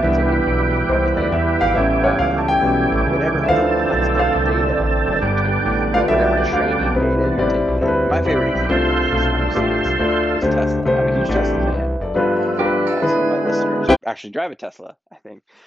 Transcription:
Already playing: G4 E5
0.03 C2 E3 G3 B3 D4 E4
0.47 B1
0.89 C2 C5
1.17 D2 D5
1.32 E2 E5
1.61 G#1 F5
1.74 A1 G3 A3 B3 C#4 E5
2.04 C#5
2.19 C#2 F5
2.38 A5
2.48 G5
2.61 B1 G3 B3 C#4
2.91 A1
3.06 C#2
3.34 C#2
3.44 D3 A3 C4 D4 A4 E5
3.48 D2 E3 F3 C4 F5
3.93 B1
4.19 F5
4.36 C2
4.79 A1
5.07 F#1
5.22 G1 G3 B3 G4
5.65 A1
5.93 A3 B3 F4 F5
6.08 B1 E5
6.37 D5
6.53 D2 F5
6.81 B1
6.94 C2 C3 G3 C4 D#4 B4
7.01 E4
7.24 E3 B3 D4
7.38 A1 G3 C4 E4 D5
7.68 B1
7.81 D2 G3 C4 E4 A4
7.88 B4
8.10 E2
8.24 C2 G3 C4 E4 G4 B4 D5
8.55 B1
8.69 C2 C3 A3 D4 F4 A4 C5
9.12 B1 A3 D4 F4 A4
9.39 G3 A3 D4
9.55 A1 A3 D4 F4 G4 A4 C5
9.85 C2
9.99 D2 A3 D4 F4 D5
10.42 D2 D3 A3 D4 G4 C5
10.85 C2 A3 D4 G4 C5
11.15 E3 G3 C4
11.29 A1 A3 D4 F#4 D5
11.35 G4
11.57 B1
11.72 C2 B4 E5
12.00 F#1 A4 D5
12.14 G2 F3 G3 A3 B3 D4 F4 B4
12.58 G3 D4 F4 G4 A#4
12.65 B4
12.87 A4
13.02 D3 E3 G#3 B3 D4 E4 G#4 B4
13.45 G#3 D4 E4 B4
13.88 C2 C3 E3 G3 C4 E4 G4 B4 C5 G5

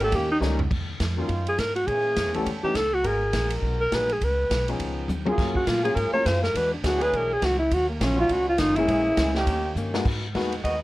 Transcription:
Already playing: G#1
0.00 D#3 A#3 C#4 G4 A4, ride
0.12 D#2 D#3 A#3 C#4 G4, kick, ride
0.16 G4
0.32 D#4
0.41 C#2 D#3 G3 A#3 C#4 D#4, snare, hi-hat pedal
0.45 G4
0.59 floor tom
0.71 D#2, kick, crash
1.00 F2, kick, snare, hi-hat pedal, ride
1.17 D#3 F#3 A#3 C#4 F4
1.29 F#2, kick, ride
1.47 G#4, ride
1.58 G#2 A#4, kick, snare, hi-hat pedal, ride
1.75 F#4, ride
1.87 A#2 E3 A#3 C#4 G#4, kick, ride
2.16 F#2, kick, snare, hi-hat pedal, ride
2.27 E2
2.34 C#2 E3 G3 A3 B3 C#4 G4 A4, ride
2.46 E2, kick, ride
2.63 E3 A3 B3 C#4 D#4 G4, muted upright bass stroke
2.75 C#2 A4, kick, snare, hi-hat pedal, ride
2.94 F#4
3.03 G#1 G#3 B3 F#4 G#4 A#4, kick, ride
3.33 A#1, kick, snare, hi-hat pedal, ride
3.50 ride
3.62 B1, kick
3.81 A#4
3.92 A#1 F#3 A#3 B3 D#4 G#4 B4, kick, snare, hi-hat pedal, ride
4.09 G#4, ride
4.21 C#2 B4, kick, ride
4.50 B1, kick, snare, hi-hat pedal, ride
4.68 F3 B3 C#4 D#4 G#4, ride
4.80 C#2, kick, ride
5.08 D#2, hi-hat pedal, high tom
5.25 F#3 A#3 C#4 F4 G#4, high tom
5.38 F#2 F#3 A#3 F4 G#4, kick, snare, crash
5.55 F#4, kick
5.67 A#2 F#3 A#3 F4 G#4, kick, snare, hi-hat pedal, ride
5.82 F#3 A#3 C#4 F4 G#4, ride
5.95 G#2 F#3 A#3 F4 G#4 A#4, kick, ride
6.12 F#3 A#3 C#4 F4 A#4 C#5, muted upright bass stroke
6.25 F#2 F#3 A#3 F4 G#4 C5, kick, snare, hi-hat pedal, ride
6.43 A#4, snare
6.54 E2 E3 G#3 D4 F#4 B4, kick, ride
6.73 D4
6.83 D2 E3 F#3 G#3 B3 D4 E4 F#4 G#4, kick, snare, hi-hat pedal, ride
6.99 F#3 D4 E4 G#4 B4, ride
7.13 B1 E3 G#3 D4 F#4 A#4, kick, ride
7.33 G#4
7.42 C#2 E3 G#3 D4 F#4, kick, snare, hi-hat pedal, ride
7.59 E4
7.71 D#2 D#3 F#3 C#4 F4 F#4, kick, ride
7.89 A#3
8.00 A#1 D#3 F#3 C#4 F4, kick, snare, hi-hat pedal, ride
8.16 C#4 D#4 F4 F#4
8.20 F4
8.29 C#2 D#3 F#3 C#4 F4 F#4, kick, ride
8.49 F4
8.58 F#1 D#3 F#3 C#4 D#4 F4, kick, snare, hi-hat pedal, ride
8.76 G#3 A#3 C#4 E4 G#4, ride
8.88 A#1 A#2 E3 G#3 A#3 C#4 E4 G#4, kick, ride
9.17 C#2 A#2 G#3 C#4 E4, kick, snare, hi-hat pedal, ride
9.35 D#3 A#3 C#4 G4, snare
9.46 D#2 D#3 A#3 C#4 G4, kick, ride
9.75 G2 D#3 A#3 C#4 G4, hi-hat pedal
9.94 G#3 A#3 B3 D#4 F#4, snare
10.05 G#2 G#3 D#4 F#4 B4, kick, crash
10.34 E2 D#3 G#3 A#3 B3 D#4 F#4 B4, kick, snare, hi-hat pedal, ride
10.52 ride
10.64 D#2 D#3 G#3 B3 D#4 F#4 B4 D#5, kick, ride

